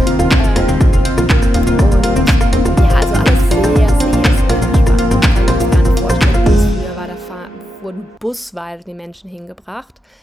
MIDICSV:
0, 0, Header, 1, 7, 480
1, 0, Start_track
1, 0, Tempo, 491803
1, 787, Time_signature, 4, 2, 24, 8
1, 7978, End_track
2, 0, Start_track
2, 0, Title_t, "Synth bell"
2, 0, Program_c, 0, 98
2, 0, Note_on_c, 0, 72, 96
2, 453, Note_off_c, 0, 72, 0
2, 548, Note_on_c, 0, 72, 95
2, 1173, Note_off_c, 0, 72, 0
2, 1267, Note_on_c, 0, 70, 91
2, 2613, Note_off_c, 0, 70, 0
2, 2707, Note_on_c, 0, 77, 101
2, 3333, Note_off_c, 0, 77, 0
2, 3427, Note_on_c, 0, 74, 101
2, 4293, Note_off_c, 0, 74, 0
2, 4386, Note_on_c, 0, 70, 98
2, 5013, Note_off_c, 0, 70, 0
2, 5107, Note_on_c, 0, 70, 93
2, 6306, Note_on_c, 0, 68, 96
2, 6307, Note_off_c, 0, 70, 0
2, 6486, Note_off_c, 0, 68, 0
2, 7978, End_track
3, 0, Start_track
3, 0, Title_t, "Synth arpeggio sound"
3, 0, Program_c, 1, 84
3, 65, Note_on_c, 1, 65, 77
3, 65, Note_on_c, 1, 77, 53
3, 175, Note_off_c, 1, 65, 0
3, 175, Note_off_c, 1, 77, 0
3, 187, Note_on_c, 1, 65, 104
3, 187, Note_on_c, 1, 77, 71
3, 300, Note_off_c, 1, 65, 0
3, 300, Note_off_c, 1, 77, 0
3, 304, Note_on_c, 1, 72, 75
3, 305, Note_on_c, 1, 60, 104
3, 403, Note_off_c, 1, 60, 0
3, 403, Note_off_c, 1, 72, 0
3, 427, Note_on_c, 1, 65, 83
3, 428, Note_on_c, 1, 77, 56
3, 533, Note_off_c, 1, 65, 0
3, 533, Note_off_c, 1, 77, 0
3, 545, Note_on_c, 1, 65, 106
3, 545, Note_on_c, 1, 77, 71
3, 662, Note_off_c, 1, 65, 0
3, 662, Note_off_c, 1, 77, 0
3, 668, Note_on_c, 1, 60, 100
3, 668, Note_on_c, 1, 72, 72
3, 762, Note_off_c, 1, 60, 0
3, 762, Note_off_c, 1, 72, 0
3, 786, Note_on_c, 1, 65, 85
3, 786, Note_on_c, 1, 77, 59
3, 897, Note_off_c, 1, 65, 0
3, 897, Note_off_c, 1, 77, 0
3, 909, Note_on_c, 1, 65, 104
3, 909, Note_on_c, 1, 77, 72
3, 1021, Note_off_c, 1, 65, 0
3, 1021, Note_off_c, 1, 77, 0
3, 1026, Note_on_c, 1, 60, 106
3, 1026, Note_on_c, 1, 72, 74
3, 1124, Note_off_c, 1, 60, 0
3, 1124, Note_off_c, 1, 72, 0
3, 1148, Note_on_c, 1, 65, 79
3, 1149, Note_on_c, 1, 77, 53
3, 1254, Note_off_c, 1, 65, 0
3, 1254, Note_off_c, 1, 77, 0
3, 1266, Note_on_c, 1, 65, 103
3, 1266, Note_on_c, 1, 77, 75
3, 1383, Note_off_c, 1, 65, 0
3, 1383, Note_off_c, 1, 77, 0
3, 1389, Note_on_c, 1, 60, 101
3, 1389, Note_on_c, 1, 72, 72
3, 1482, Note_off_c, 1, 60, 0
3, 1482, Note_off_c, 1, 72, 0
3, 1506, Note_on_c, 1, 77, 57
3, 1507, Note_on_c, 1, 65, 82
3, 1617, Note_off_c, 1, 65, 0
3, 1617, Note_off_c, 1, 77, 0
3, 1628, Note_on_c, 1, 65, 103
3, 1629, Note_on_c, 1, 77, 74
3, 1740, Note_off_c, 1, 65, 0
3, 1741, Note_off_c, 1, 77, 0
3, 1746, Note_on_c, 1, 60, 100
3, 1746, Note_on_c, 1, 72, 73
3, 1844, Note_off_c, 1, 60, 0
3, 1844, Note_off_c, 1, 72, 0
3, 1869, Note_on_c, 1, 65, 76
3, 1869, Note_on_c, 1, 77, 53
3, 1975, Note_off_c, 1, 77, 0
3, 1976, Note_off_c, 1, 65, 0
3, 1987, Note_on_c, 1, 65, 102
3, 1987, Note_on_c, 1, 77, 72
3, 2103, Note_off_c, 1, 65, 0
3, 2103, Note_off_c, 1, 77, 0
3, 2109, Note_on_c, 1, 60, 104
3, 2109, Note_on_c, 1, 72, 74
3, 2202, Note_off_c, 1, 60, 0
3, 2202, Note_off_c, 1, 72, 0
3, 2226, Note_on_c, 1, 65, 86
3, 2226, Note_on_c, 1, 77, 61
3, 2337, Note_off_c, 1, 65, 0
3, 2337, Note_off_c, 1, 77, 0
3, 2349, Note_on_c, 1, 65, 105
3, 2349, Note_on_c, 1, 77, 72
3, 2460, Note_off_c, 1, 65, 0
3, 2461, Note_off_c, 1, 77, 0
3, 2466, Note_on_c, 1, 60, 106
3, 2466, Note_on_c, 1, 72, 74
3, 2563, Note_off_c, 1, 60, 0
3, 2564, Note_off_c, 1, 72, 0
3, 2589, Note_on_c, 1, 65, 75
3, 2589, Note_on_c, 1, 77, 55
3, 2695, Note_off_c, 1, 65, 0
3, 2695, Note_off_c, 1, 77, 0
3, 2707, Note_on_c, 1, 65, 103
3, 2707, Note_on_c, 1, 77, 72
3, 2823, Note_off_c, 1, 65, 0
3, 2823, Note_off_c, 1, 77, 0
3, 2830, Note_on_c, 1, 60, 103
3, 2830, Note_on_c, 1, 72, 73
3, 2923, Note_off_c, 1, 60, 0
3, 2923, Note_off_c, 1, 72, 0
3, 2947, Note_on_c, 1, 65, 82
3, 2947, Note_on_c, 1, 77, 56
3, 3058, Note_off_c, 1, 65, 0
3, 3058, Note_off_c, 1, 77, 0
3, 3070, Note_on_c, 1, 65, 102
3, 3070, Note_on_c, 1, 77, 73
3, 3181, Note_off_c, 1, 65, 0
3, 3181, Note_off_c, 1, 77, 0
3, 3187, Note_on_c, 1, 60, 104
3, 3187, Note_on_c, 1, 72, 72
3, 3284, Note_off_c, 1, 60, 0
3, 3284, Note_off_c, 1, 72, 0
3, 3309, Note_on_c, 1, 65, 76
3, 3309, Note_on_c, 1, 77, 53
3, 3415, Note_off_c, 1, 65, 0
3, 3415, Note_off_c, 1, 77, 0
3, 3426, Note_on_c, 1, 65, 110
3, 3426, Note_on_c, 1, 77, 74
3, 3543, Note_off_c, 1, 65, 0
3, 3543, Note_off_c, 1, 77, 0
3, 3549, Note_on_c, 1, 60, 101
3, 3549, Note_on_c, 1, 72, 70
3, 3642, Note_off_c, 1, 60, 0
3, 3642, Note_off_c, 1, 72, 0
3, 3667, Note_on_c, 1, 65, 83
3, 3667, Note_on_c, 1, 77, 59
3, 3777, Note_off_c, 1, 65, 0
3, 3778, Note_off_c, 1, 77, 0
3, 3789, Note_on_c, 1, 65, 103
3, 3789, Note_on_c, 1, 77, 71
3, 3901, Note_off_c, 1, 65, 0
3, 3901, Note_off_c, 1, 77, 0
3, 3907, Note_on_c, 1, 60, 102
3, 3907, Note_on_c, 1, 72, 72
3, 4004, Note_off_c, 1, 60, 0
3, 4004, Note_off_c, 1, 72, 0
3, 4029, Note_on_c, 1, 77, 55
3, 4030, Note_on_c, 1, 65, 79
3, 4136, Note_off_c, 1, 65, 0
3, 4136, Note_off_c, 1, 77, 0
3, 4147, Note_on_c, 1, 65, 106
3, 4148, Note_on_c, 1, 77, 73
3, 4263, Note_off_c, 1, 65, 0
3, 4264, Note_off_c, 1, 77, 0
3, 4270, Note_on_c, 1, 60, 107
3, 4270, Note_on_c, 1, 72, 76
3, 4363, Note_off_c, 1, 60, 0
3, 4363, Note_off_c, 1, 72, 0
3, 4387, Note_on_c, 1, 65, 78
3, 4387, Note_on_c, 1, 77, 55
3, 4498, Note_off_c, 1, 65, 0
3, 4498, Note_off_c, 1, 77, 0
3, 4509, Note_on_c, 1, 65, 100
3, 4510, Note_on_c, 1, 77, 70
3, 4621, Note_off_c, 1, 65, 0
3, 4621, Note_off_c, 1, 77, 0
3, 4626, Note_on_c, 1, 60, 102
3, 4626, Note_on_c, 1, 72, 71
3, 4724, Note_off_c, 1, 60, 0
3, 4724, Note_off_c, 1, 72, 0
3, 4749, Note_on_c, 1, 65, 79
3, 4749, Note_on_c, 1, 77, 54
3, 4855, Note_off_c, 1, 65, 0
3, 4855, Note_off_c, 1, 77, 0
3, 4867, Note_on_c, 1, 65, 105
3, 4867, Note_on_c, 1, 77, 73
3, 4983, Note_off_c, 1, 65, 0
3, 4983, Note_off_c, 1, 77, 0
3, 4989, Note_on_c, 1, 60, 102
3, 4989, Note_on_c, 1, 72, 74
3, 5082, Note_off_c, 1, 60, 0
3, 5082, Note_off_c, 1, 72, 0
3, 5107, Note_on_c, 1, 65, 85
3, 5107, Note_on_c, 1, 77, 60
3, 5218, Note_off_c, 1, 65, 0
3, 5218, Note_off_c, 1, 77, 0
3, 5230, Note_on_c, 1, 65, 102
3, 5230, Note_on_c, 1, 77, 72
3, 5341, Note_off_c, 1, 65, 0
3, 5341, Note_off_c, 1, 77, 0
3, 5346, Note_on_c, 1, 60, 108
3, 5346, Note_on_c, 1, 72, 73
3, 5443, Note_off_c, 1, 60, 0
3, 5444, Note_off_c, 1, 72, 0
3, 5469, Note_on_c, 1, 65, 76
3, 5470, Note_on_c, 1, 77, 52
3, 5575, Note_off_c, 1, 65, 0
3, 5575, Note_off_c, 1, 77, 0
3, 5587, Note_on_c, 1, 65, 101
3, 5587, Note_on_c, 1, 77, 73
3, 5703, Note_off_c, 1, 65, 0
3, 5703, Note_off_c, 1, 77, 0
3, 5709, Note_on_c, 1, 60, 103
3, 5710, Note_on_c, 1, 72, 76
3, 5802, Note_off_c, 1, 60, 0
3, 5803, Note_off_c, 1, 72, 0
3, 5826, Note_on_c, 1, 65, 78
3, 5827, Note_on_c, 1, 77, 52
3, 5924, Note_off_c, 1, 65, 0
3, 5924, Note_off_c, 1, 77, 0
3, 5950, Note_on_c, 1, 72, 103
3, 5950, Note_on_c, 1, 84, 75
3, 6061, Note_off_c, 1, 72, 0
3, 6061, Note_off_c, 1, 84, 0
3, 6067, Note_on_c, 1, 67, 86
3, 6164, Note_off_c, 1, 67, 0
3, 6189, Note_on_c, 1, 65, 109
3, 6189, Note_on_c, 1, 77, 74
3, 6282, Note_off_c, 1, 65, 0
3, 6282, Note_off_c, 1, 77, 0
3, 6306, Note_on_c, 1, 65, 94
3, 6530, Note_off_c, 1, 65, 0
3, 7978, End_track
4, 0, Start_track
4, 0, Title_t, "Analog synth lead"
4, 0, Program_c, 2, 81
4, 0, Note_on_c, 2, 60, 105
4, 452, Note_off_c, 2, 60, 0
4, 546, Note_on_c, 2, 60, 99
4, 1172, Note_off_c, 2, 60, 0
4, 1267, Note_on_c, 2, 58, 111
4, 2613, Note_off_c, 2, 58, 0
4, 2707, Note_on_c, 2, 65, 108
4, 3333, Note_off_c, 2, 65, 0
4, 3426, Note_on_c, 2, 62, 107
4, 4292, Note_off_c, 2, 62, 0
4, 4388, Note_on_c, 2, 58, 102
4, 5013, Note_off_c, 2, 58, 0
4, 5107, Note_on_c, 2, 58, 110
4, 6301, Note_off_c, 2, 58, 0
4, 6307, Note_on_c, 2, 56, 97
4, 6486, Note_off_c, 2, 56, 0
4, 7978, End_track
5, 0, Start_track
5, 0, Title_t, "Analog synth pad"
5, 0, Program_c, 3, 89
5, 0, Note_on_c, 3, 51, 81
5, 0, Note_on_c, 3, 58, 74
5, 0, Note_on_c, 3, 65, 88
5, 767, Note_off_c, 3, 58, 0
5, 787, Note_on_c, 3, 60, 74
5, 2668, Note_off_c, 3, 51, 0
5, 2668, Note_off_c, 3, 65, 0
5, 2687, Note_off_c, 3, 60, 0
5, 2707, Note_on_c, 3, 53, 82
5, 2707, Note_on_c, 3, 60, 90
5, 2708, Note_on_c, 3, 58, 74
5, 6271, Note_off_c, 3, 53, 0
5, 6271, Note_off_c, 3, 58, 0
5, 6271, Note_off_c, 3, 60, 0
5, 7978, End_track
6, 0, Start_track
6, 0, Title_t, "Analog synth bass"
6, 0, Program_c, 4, 38
6, 189, Note_on_c, 4, 27, 82
6, 278, Note_off_c, 4, 27, 0
6, 546, Note_on_c, 4, 27, 94
6, 640, Note_off_c, 4, 27, 0
6, 669, Note_on_c, 4, 27, 83
6, 758, Note_off_c, 4, 27, 0
6, 909, Note_on_c, 4, 27, 78
6, 998, Note_off_c, 4, 27, 0
6, 1148, Note_on_c, 4, 34, 80
6, 1238, Note_off_c, 4, 34, 0
6, 1506, Note_on_c, 4, 27, 96
6, 1600, Note_off_c, 4, 27, 0
6, 1629, Note_on_c, 4, 27, 86
6, 1719, Note_off_c, 4, 27, 0
6, 1869, Note_on_c, 4, 27, 76
6, 1958, Note_off_c, 4, 27, 0
6, 2109, Note_on_c, 4, 27, 82
6, 2199, Note_off_c, 4, 27, 0
6, 2466, Note_on_c, 4, 27, 92
6, 2560, Note_off_c, 4, 27, 0
6, 2589, Note_on_c, 4, 27, 86
6, 2679, Note_off_c, 4, 27, 0
6, 2829, Note_on_c, 4, 34, 78
6, 2919, Note_off_c, 4, 34, 0
6, 3069, Note_on_c, 4, 32, 80
6, 3158, Note_off_c, 4, 32, 0
6, 3427, Note_on_c, 4, 34, 97
6, 3520, Note_off_c, 4, 34, 0
6, 3549, Note_on_c, 4, 34, 84
6, 3639, Note_off_c, 4, 34, 0
6, 3789, Note_on_c, 4, 34, 78
6, 3879, Note_off_c, 4, 34, 0
6, 4029, Note_on_c, 4, 34, 84
6, 4119, Note_off_c, 4, 34, 0
6, 4387, Note_on_c, 4, 34, 93
6, 4480, Note_off_c, 4, 34, 0
6, 4509, Note_on_c, 4, 34, 83
6, 4599, Note_off_c, 4, 34, 0
6, 4749, Note_on_c, 4, 34, 78
6, 4838, Note_off_c, 4, 34, 0
6, 4990, Note_on_c, 4, 32, 81
6, 5079, Note_off_c, 4, 32, 0
6, 5347, Note_on_c, 4, 34, 99
6, 5440, Note_off_c, 4, 34, 0
6, 5470, Note_on_c, 4, 34, 84
6, 5559, Note_off_c, 4, 34, 0
6, 5709, Note_on_c, 4, 34, 76
6, 5799, Note_off_c, 4, 34, 0
6, 5949, Note_on_c, 4, 34, 80
6, 6038, Note_off_c, 4, 34, 0
6, 6307, Note_on_c, 4, 29, 95
6, 6530, Note_off_c, 4, 29, 0
6, 7978, End_track
7, 0, Start_track
7, 0, Title_t, "Drums"
7, 67, Note_on_c, 9, 42, 112
7, 165, Note_off_c, 9, 42, 0
7, 190, Note_on_c, 9, 37, 55
7, 190, Note_on_c, 9, 82, 58
7, 287, Note_off_c, 9, 37, 0
7, 287, Note_off_c, 9, 82, 0
7, 306, Note_on_c, 9, 36, 120
7, 307, Note_on_c, 9, 39, 114
7, 307, Note_on_c, 9, 82, 54
7, 404, Note_off_c, 9, 36, 0
7, 405, Note_off_c, 9, 39, 0
7, 405, Note_off_c, 9, 82, 0
7, 430, Note_on_c, 9, 82, 55
7, 527, Note_off_c, 9, 82, 0
7, 547, Note_on_c, 9, 37, 80
7, 547, Note_on_c, 9, 42, 106
7, 644, Note_off_c, 9, 37, 0
7, 644, Note_off_c, 9, 42, 0
7, 669, Note_on_c, 9, 82, 57
7, 767, Note_off_c, 9, 82, 0
7, 787, Note_on_c, 9, 36, 123
7, 787, Note_on_c, 9, 37, 55
7, 787, Note_on_c, 9, 82, 55
7, 884, Note_off_c, 9, 36, 0
7, 885, Note_off_c, 9, 37, 0
7, 885, Note_off_c, 9, 82, 0
7, 909, Note_on_c, 9, 82, 55
7, 1007, Note_off_c, 9, 82, 0
7, 1026, Note_on_c, 9, 42, 103
7, 1124, Note_off_c, 9, 42, 0
7, 1149, Note_on_c, 9, 37, 82
7, 1149, Note_on_c, 9, 82, 55
7, 1247, Note_off_c, 9, 37, 0
7, 1247, Note_off_c, 9, 82, 0
7, 1267, Note_on_c, 9, 36, 115
7, 1267, Note_on_c, 9, 39, 114
7, 1267, Note_on_c, 9, 82, 55
7, 1364, Note_off_c, 9, 36, 0
7, 1364, Note_off_c, 9, 39, 0
7, 1364, Note_off_c, 9, 82, 0
7, 1389, Note_on_c, 9, 37, 54
7, 1389, Note_on_c, 9, 82, 57
7, 1487, Note_off_c, 9, 37, 0
7, 1487, Note_off_c, 9, 82, 0
7, 1506, Note_on_c, 9, 42, 105
7, 1604, Note_off_c, 9, 42, 0
7, 1629, Note_on_c, 9, 82, 58
7, 1727, Note_off_c, 9, 82, 0
7, 1747, Note_on_c, 9, 36, 114
7, 1747, Note_on_c, 9, 37, 83
7, 1747, Note_on_c, 9, 82, 55
7, 1844, Note_off_c, 9, 36, 0
7, 1844, Note_off_c, 9, 37, 0
7, 1844, Note_off_c, 9, 82, 0
7, 1869, Note_on_c, 9, 82, 59
7, 1967, Note_off_c, 9, 82, 0
7, 1987, Note_on_c, 9, 37, 58
7, 1987, Note_on_c, 9, 42, 109
7, 2084, Note_off_c, 9, 37, 0
7, 2084, Note_off_c, 9, 42, 0
7, 2109, Note_on_c, 9, 82, 59
7, 2207, Note_off_c, 9, 82, 0
7, 2227, Note_on_c, 9, 36, 122
7, 2227, Note_on_c, 9, 39, 115
7, 2227, Note_on_c, 9, 82, 57
7, 2324, Note_off_c, 9, 36, 0
7, 2324, Note_off_c, 9, 39, 0
7, 2324, Note_off_c, 9, 82, 0
7, 2350, Note_on_c, 9, 37, 82
7, 2350, Note_on_c, 9, 82, 56
7, 2447, Note_off_c, 9, 37, 0
7, 2447, Note_off_c, 9, 82, 0
7, 2467, Note_on_c, 9, 42, 105
7, 2565, Note_off_c, 9, 42, 0
7, 2590, Note_on_c, 9, 37, 57
7, 2590, Note_on_c, 9, 82, 59
7, 2688, Note_off_c, 9, 37, 0
7, 2688, Note_off_c, 9, 82, 0
7, 2707, Note_on_c, 9, 36, 120
7, 2707, Note_on_c, 9, 82, 60
7, 2805, Note_off_c, 9, 36, 0
7, 2805, Note_off_c, 9, 82, 0
7, 2830, Note_on_c, 9, 82, 58
7, 2928, Note_off_c, 9, 82, 0
7, 2948, Note_on_c, 9, 37, 84
7, 2948, Note_on_c, 9, 42, 102
7, 3045, Note_off_c, 9, 37, 0
7, 3045, Note_off_c, 9, 42, 0
7, 3070, Note_on_c, 9, 82, 57
7, 3168, Note_off_c, 9, 82, 0
7, 3187, Note_on_c, 9, 36, 117
7, 3188, Note_on_c, 9, 37, 54
7, 3188, Note_on_c, 9, 39, 118
7, 3188, Note_on_c, 9, 82, 57
7, 3285, Note_off_c, 9, 36, 0
7, 3286, Note_off_c, 9, 37, 0
7, 3286, Note_off_c, 9, 39, 0
7, 3286, Note_off_c, 9, 82, 0
7, 3310, Note_on_c, 9, 82, 57
7, 3408, Note_off_c, 9, 82, 0
7, 3427, Note_on_c, 9, 42, 106
7, 3525, Note_off_c, 9, 42, 0
7, 3550, Note_on_c, 9, 37, 82
7, 3550, Note_on_c, 9, 82, 60
7, 3647, Note_off_c, 9, 37, 0
7, 3647, Note_off_c, 9, 82, 0
7, 3667, Note_on_c, 9, 36, 109
7, 3667, Note_on_c, 9, 82, 58
7, 3764, Note_off_c, 9, 36, 0
7, 3765, Note_off_c, 9, 82, 0
7, 3790, Note_on_c, 9, 37, 57
7, 3790, Note_on_c, 9, 82, 60
7, 3887, Note_off_c, 9, 37, 0
7, 3887, Note_off_c, 9, 82, 0
7, 3907, Note_on_c, 9, 42, 106
7, 4005, Note_off_c, 9, 42, 0
7, 4029, Note_on_c, 9, 82, 60
7, 4127, Note_off_c, 9, 82, 0
7, 4147, Note_on_c, 9, 36, 117
7, 4147, Note_on_c, 9, 37, 88
7, 4147, Note_on_c, 9, 39, 115
7, 4147, Note_on_c, 9, 82, 57
7, 4244, Note_off_c, 9, 36, 0
7, 4244, Note_off_c, 9, 37, 0
7, 4244, Note_off_c, 9, 39, 0
7, 4244, Note_off_c, 9, 82, 0
7, 4270, Note_on_c, 9, 82, 58
7, 4367, Note_off_c, 9, 82, 0
7, 4387, Note_on_c, 9, 37, 54
7, 4387, Note_on_c, 9, 42, 102
7, 4485, Note_off_c, 9, 37, 0
7, 4485, Note_off_c, 9, 42, 0
7, 4509, Note_on_c, 9, 82, 61
7, 4607, Note_off_c, 9, 82, 0
7, 4627, Note_on_c, 9, 36, 120
7, 4627, Note_on_c, 9, 82, 60
7, 4724, Note_off_c, 9, 36, 0
7, 4724, Note_off_c, 9, 82, 0
7, 4749, Note_on_c, 9, 37, 84
7, 4749, Note_on_c, 9, 82, 59
7, 4847, Note_off_c, 9, 37, 0
7, 4847, Note_off_c, 9, 82, 0
7, 4866, Note_on_c, 9, 42, 102
7, 4964, Note_off_c, 9, 42, 0
7, 4988, Note_on_c, 9, 37, 55
7, 4988, Note_on_c, 9, 82, 60
7, 5086, Note_off_c, 9, 37, 0
7, 5086, Note_off_c, 9, 82, 0
7, 5106, Note_on_c, 9, 39, 126
7, 5106, Note_on_c, 9, 82, 59
7, 5107, Note_on_c, 9, 36, 120
7, 5204, Note_off_c, 9, 36, 0
7, 5204, Note_off_c, 9, 39, 0
7, 5204, Note_off_c, 9, 82, 0
7, 5229, Note_on_c, 9, 82, 57
7, 5327, Note_off_c, 9, 82, 0
7, 5346, Note_on_c, 9, 37, 84
7, 5346, Note_on_c, 9, 42, 103
7, 5444, Note_off_c, 9, 37, 0
7, 5444, Note_off_c, 9, 42, 0
7, 5469, Note_on_c, 9, 82, 60
7, 5567, Note_off_c, 9, 82, 0
7, 5586, Note_on_c, 9, 36, 112
7, 5586, Note_on_c, 9, 37, 54
7, 5586, Note_on_c, 9, 82, 59
7, 5684, Note_off_c, 9, 36, 0
7, 5684, Note_off_c, 9, 37, 0
7, 5684, Note_off_c, 9, 82, 0
7, 5708, Note_on_c, 9, 82, 63
7, 5806, Note_off_c, 9, 82, 0
7, 5827, Note_on_c, 9, 42, 105
7, 5924, Note_off_c, 9, 42, 0
7, 5949, Note_on_c, 9, 37, 85
7, 5949, Note_on_c, 9, 82, 62
7, 6047, Note_off_c, 9, 37, 0
7, 6047, Note_off_c, 9, 82, 0
7, 6067, Note_on_c, 9, 36, 118
7, 6067, Note_on_c, 9, 39, 123
7, 6067, Note_on_c, 9, 82, 59
7, 6164, Note_off_c, 9, 36, 0
7, 6165, Note_off_c, 9, 39, 0
7, 6165, Note_off_c, 9, 82, 0
7, 6190, Note_on_c, 9, 37, 55
7, 6190, Note_on_c, 9, 82, 60
7, 6287, Note_off_c, 9, 37, 0
7, 6287, Note_off_c, 9, 82, 0
7, 6306, Note_on_c, 9, 36, 116
7, 6307, Note_on_c, 9, 49, 89
7, 6404, Note_off_c, 9, 36, 0
7, 6405, Note_off_c, 9, 49, 0
7, 7978, End_track
0, 0, End_of_file